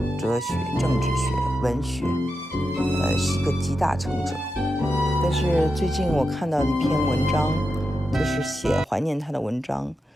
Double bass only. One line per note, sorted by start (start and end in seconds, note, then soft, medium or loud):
0.00 0.20 G1 medium
0.49 0.71 F2 medium
0.74 1.96 C2 medium
2.01 2.23 F2 medium
2.52 2.74 F#1 medium
2.77 3.98 F#1 medium
4.04 4.26 F#1 medium
4.55 4.76 G1 medium
4.80 6.01 D2 medium
6.07 6.29 G1 medium
6.58 6.80 C2 medium
6.84 8.06 G1 loud
8.13 8.34 C2 medium
8.64 8.84 G1 medium